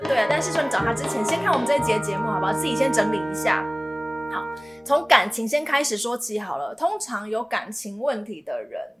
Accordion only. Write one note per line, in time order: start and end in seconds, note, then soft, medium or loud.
0.18 0.29 A#4 medium
0.31 0.55 G#4 medium
0.56 0.68 A#4 medium
0.69 0.80 G#4 medium
0.79 0.91 G4 medium
0.93 1.05 E4 medium
1.03 1.16 D#4 medium
1.17 1.29 E4 medium
1.29 1.66 D#4 medium
1.80 4.54 A#4 medium